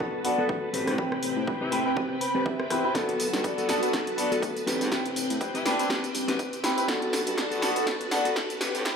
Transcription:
Already playing: string machine F#4 B4 A5
0.00 fingered electric bass G1, clean electric guitar B3 F#4 A4, kick
0.24 grand piano B3 D4 F#4 A4, open hi-hat
0.38 clean electric guitar B3 F#4 A4, muted fingered electric bass stroke
0.49 fingered electric bass D2, kick
0.73 fingered electric bass A1, clean electric guitar C4 G4 B4, string machine C4 G5, open hi-hat
0.87 fingered electric bass A2, cross-stick, open hi-hat
0.98 fingered electric bass A1, grand piano C4 E4 G4 B4, kick
1.12 cross-stick
1.23 fingered electric bass A1, open hi-hat
1.36 fingered electric bass A2
1.47 grand piano C4 E4 G4 B4, kick
1.61 clean electric guitar C4 G4 B4, horn section E4
1.72 fingered electric bass A2, grand piano C4 E4 G4 B4, open hi-hat
1.85 grand piano C4 E4 G4 B4
1.96 clean electric guitar C4 G4 B4, kick
2.21 clean electric guitar B5, open hi-hat
2.35 clean electric guitar C4 G4 B4
2.46 clean electric guitar E5, kick
2.60 cross-stick
2.70 fingered electric bass E2, grand piano C4 E4 G4 B4, cross-stick, open hi-hat
2.84 grand piano C4 E4 G4 B4
2.94 fingered electric bass G1, clean electric guitar B3 F#4 A4, grand piano B3 D4 F#4 A4, string machine F#4 A5, kick, snare, closed hi-hat, tambourine
3.09 closed hi-hat
3.20 fingered electric bass G1, open hi-hat, tambourine
3.33 fingered electric bass G2, snare, closed hi-hat, tambourine
3.44 grand piano B3 D4 F#4 A4, kick, closed hi-hat, tambourine
3.58 clean electric guitar B3 F#4 A4, closed hi-hat, tambourine
3.69 fingered electric bass G2, grand piano B3 D4 F#4 A4, snare, open hi-hat, tambourine
3.82 grand piano B3 D4 F#4 A4, closed hi-hat, tambourine
3.93 fingered electric bass G1, clean electric guitar B3 F#4 A4, kick, snare, closed hi-hat, tambourine
4.07 closed hi-hat
4.17 grand piano B3 D4 F#4 A4, open hi-hat, tambourine
4.31 clean electric guitar B3 F#4 A4, muted fingered electric bass stroke, closed hi-hat, tambourine
4.42 fingered electric bass D2, kick, closed hi-hat, tambourine
4.57 closed hi-hat, tambourine
4.66 fingered electric bass A1, clean electric guitar C4 G4 B4, string machine C4 G5, snare, open hi-hat, tambourine
4.81 fingered electric bass A2, open hi-hat, tambourine
4.91 fingered electric bass A1, grand piano C4 E4 G4 B4, kick, snare, closed hi-hat, tambourine
5.06 closed hi-hat
5.16 fingered electric bass A1, open hi-hat, tambourine
5.30 fingered electric bass A2, closed hi-hat, tambourine
5.41 grand piano C4 E4 G4 B4, kick, closed hi-hat, tambourine
5.54 clean electric guitar C4 G4 B4, horn section E4, closed hi-hat, tambourine
5.65 fingered electric bass A2, grand piano C4 E4 G4 B4, horn section D4, snare, open hi-hat, tambourine
5.79 grand piano C4 E4 G4 B4, closed hi-hat, tambourine
5.89 clean electric guitar C4 G4 B4, kick, snare, closed hi-hat, tambourine
6.04 closed hi-hat, tambourine
6.15 fingered electric bass G2, open hi-hat, tambourine
6.28 fingered electric bass F#2, clean electric guitar C4 G4 B4, snare, closed hi-hat, tambourine
6.39 kick, closed hi-hat, tambourine
6.53 closed hi-hat, tambourine
6.63 grand piano C4 E4 G4 B4, snare, open hi-hat, tambourine
6.77 grand piano C4 E4 G4 B4, closed hi-hat, tambourine
6.88 fingered electric bass G1, clean electric guitar B3 F#4 A4, grand piano B3 D4, string machine F#4 B4 A5, kick, snare, closed hi-hat, tambourine
7.02 closed hi-hat
7.13 fingered electric bass G1, snare, open hi-hat, tambourine
7.27 fingered electric bass G2, closed hi-hat, tambourine
7.37 grand piano B3 D4 F#4 A4, kick, snare, closed hi-hat, tambourine
7.51 clean electric guitar B3 F#4 A4, closed hi-hat, tambourine
7.62 fingered electric bass G2, grand piano B3 D4 F#4 A4, snare, open hi-hat, tambourine
7.75 grand piano B3 D4 F#4 A4, closed hi-hat, tambourine
7.86 fingered electric bass G1, clean electric guitar B3 F#4 A4, kick, snare, closed hi-hat, tambourine
8.01 closed hi-hat
8.11 grand piano B3 D4 F#4 A4, snare, open hi-hat, tambourine
8.25 clean electric guitar B3 F#4 A4, muted fingered electric bass stroke, closed hi-hat, tambourine
8.36 fingered electric bass D2, kick, snare, closed hi-hat, tambourine
8.50 closed hi-hat, tambourine
8.60 fingered electric bass A1, clean electric guitar C4 G4 B4, string machine C4 G5, snare, open hi-hat, tambourine
8.74 fingered electric bass A2, open hi-hat, tambourine
8.85 fingered electric bass A1, grand piano C4 E4 G4 B4, kick, snare, closed hi-hat, tambourine

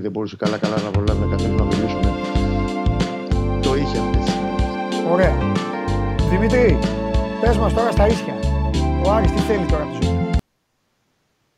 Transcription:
0.45 snare
0.64 snare
0.77 snare
0.94 mid tom
1.07 fingered electric bass F1, tine electric piano G3 C4 D4 F4 A4, violin section D4 C5 F5, kick, closed hi-hat
1.39 tine electric piano G3 C4 D4 F4 A4, closed hi-hat
1.59 kick
1.71 snare, closed hi-hat
2.03 kick, closed hi-hat
2.23 snare
2.35 fingered electric bass G1, tine electric piano G3 C4 D4 F4 A4, kick, closed hi-hat
2.68 closed hi-hat
2.86 fingered electric bass A1, kick
3.00 snare, closed hi-hat
3.31 fingered electric bass G1, tine electric piano G3 A#3 C4 F4 A4, violin section D4 C5 G5, kick, closed hi-hat
3.63 closed hi-hat
3.94 tine electric piano G3 A#3 C4 F4 A4, closed hi-hat
4.14 kick
4.27 snare, closed hi-hat
4.59 kick, closed hi-hat
4.91 tine electric piano G3 A#3 C4 F4 G#4, closed hi-hat
4.98 tine electric piano A4
5.23 fingered electric bass C2, clean electric guitar F4 A#4, kick, closed hi-hat
5.41 fingered electric bass G2, clean electric guitar G4 C5
5.55 clean electric guitar A4 D5, snare, closed hi-hat
5.73 clean electric guitar F4 A#4
5.87 fingered electric bass G1, closed hi-hat
6.18 fingered electric bass A1, tine electric piano G3 A3 C#4 E4 A4, violin section E4 C#5 A5, kick, closed hi-hat
6.50 tine electric piano G3 A3 C#4 E4 A4, closed hi-hat
6.69 kick
6.82 snare, closed hi-hat
7.14 kick, closed hi-hat
7.46 fingered electric bass C#2, tine electric piano G3 A3 C#4 E4 A4, kick, closed hi-hat
7.79 closed hi-hat
7.97 fingered electric bass D2, kick
8.10 snare, closed hi-hat
8.43 fingered electric bass C#2, closed hi-hat
8.73 fingered electric bass D2, tine electric piano F3 C4 D4 E4 G4, violin section E4 C5 G5, closed hi-hat
9.05 tine electric piano F3 C4 D4 E4 G4, closed hi-hat
9.25 kick
9.37 snare, closed hi-hat
9.69 kick, closed hi-hat
10.01 fingered electric bass F2, tine electric piano E3 F3 A3 C4 A4, violin section C4 A4 F5, closed hi-hat
10.21 fingered electric bass F3
10.33 fingered electric bass F2, kick, closed hi-hat

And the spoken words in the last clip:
δεν μπορούσε καλά-καλά να προλάβει να καθίσουν να μιλήσουν. Το είχε αυτές τις μέρες. Ωραία. Δημήτρη, πες μας τώρα στα ίσια. Ο Άρης τι θέλει τώρα από τη ζωή του;